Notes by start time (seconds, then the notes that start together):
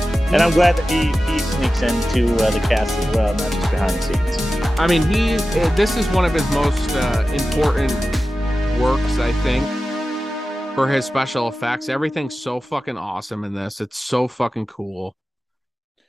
Already playing: E1 G#3 E4 G#4 G#5
0.02 G#4, closed hi-hat, shaker
0.14 E1 G#3 C#4 G#4 C#5 E5, kick, closed hi-hat, shaker
0.27 D#3 C#4 G#4 E5, high conga, shaker
0.39 G#3, mid tom, open hi-hat, shaker
0.52 C#4 D#4 G#4 E5, closed hi-hat, shaker
0.63 C#4 D#4 G#4 E5, kick, clap, closed hi-hat, high conga, shaker
0.77 G#3, finger snap
0.89 C#4 G#4 B4 F#5, open hi-hat, shaker
1.02 G#3, kick, closed hi-hat, mid tom, high conga, shaker
1.14 G#3 C#4 G#4 E5, kick, closed hi-hat, shaker
1.27 D#3 C#4 G#4 E5, shaker
1.39 G#3, open hi-hat, high conga, shaker
1.52 F#3 C#4 G#4 G#5, closed hi-hat, mid tom, shaker
1.63 G#4 A#4 E5, kick, clap, closed hi-hat, shaker
1.77 G#3, finger snap
1.89 C#4 G#4 E5, open hi-hat, high conga, shaker
2.02 D#4, closed hi-hat, shaker
2.14 G#3 C#4 G#4 E5, kick, closed hi-hat, shaker
2.27 D#3 C#4 G#4 E5, high conga, shaker
2.38 G#3 G#4, clap, mid tom, open hi-hat, shaker
2.52 C#4 D#4 G#4 E5, closed hi-hat, shaker
2.63 C#4 D#4 G#4 E5, kick, clap, closed hi-hat, high conga, shaker
2.77 G#3, finger snap
2.89 C#4 G#4 F#5, open hi-hat, shaker
3.02 G#3, closed hi-hat, mid tom, high conga, shaker
3.14 G#3 C#4 G#4 E5, kick, closed hi-hat, shaker
3.27 D#3 C#4 G#4 E5, shaker
3.39 G#3 A#4, open hi-hat, high conga, shaker
3.52 F#3 C#4 G#4 G#5, finger snap, closed hi-hat, shaker
3.63 C#4 G#4 E5, finger snap, kick, clap, closed hi-hat, shaker
3.77 G#3, kick, shaker
3.89 C#4 G#4 E5, open hi-hat, high conga, shaker
4.02 D#4, closed hi-hat, shaker
4.14 D#1 F#3 G#3 A#3 D#4 F#4 A#4 D#5, kick, closed hi-hat, shaker
4.27 D#3 A#3 F#4 D#5, high conga, shaker
4.39 G#3, mid tom, open hi-hat, shaker
4.52 A#3 D#4 F#4 D#5, closed hi-hat, shaker
4.63 A#3 D#4 F#4 D#5, kick, clap, closed hi-hat, high conga, shaker
4.77 G#3, finger snap
4.89 A#3 F#4 G#4 F#5, open hi-hat, shaker
5.02 G#3, kick, closed hi-hat, mid tom, high conga, shaker
5.14 G#3 A#3 F#4 D#5, kick, closed hi-hat, shaker
5.27 D#3 A#3 F#4 D#5, shaker
5.39 G#3, open hi-hat, high conga, shaker
5.52 F#3 A#3 F#4 G#5, closed hi-hat, mid tom, shaker
5.63 A#3 F#4 G#4 D#5, kick, clap, closed hi-hat, shaker
5.77 G#3, finger snap
5.89 A#3 F#4 G#4 D#5, open hi-hat, high conga, shaker
6.02 D#4, closed hi-hat, shaker
6.14 G#3 A#3 F#4 D#5, kick, closed hi-hat, shaker
6.27 D#3 A#3 F#4 D#5, high conga, shaker
6.38 G#3 D#4, clap, mid tom, open hi-hat, shaker
6.52 A#3 D#4 F#4 D#5, closed hi-hat, shaker
6.63 A#3 D#4 F#4 D#5, kick, clap, closed hi-hat, high conga, shaker
6.77 G#3, finger snap, shaker
6.89 A#3 F#4 G#4 F#5, open hi-hat, shaker
7.02 G#3, closed hi-hat, mid tom, high conga, shaker
7.14 G#3 A#3 F#4 D#5, kick, closed hi-hat, shaker
7.27 D#3 A#3 F#4 D#5, shaker
7.39 D#3 A#3 D#4 F#4 D#5, open hi-hat, high conga, shaker
7.52 A#3 D#4 F#4 D#5, finger snap, closed hi-hat, shaker
7.63 G#3, finger snap, kick, clap, closed hi-hat, shaker
7.77 A#3 D#4 F#4 D#5, kick, shaker
7.89 G#3, open hi-hat, high conga, shaker
8.02 G#3 A#3 F#4 D#5, closed hi-hat, shaker
8.14 G#1 G#3 B3 D#4 G#4, kick, snare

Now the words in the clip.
He- and I'm glad that he he sneaks into uh, the cast as well, not just behind the scenes. I mean, he eh, this is one of his most uh, important works, I think, for his special effects. Everything's so fucking awesome in this. It's so fucking cool.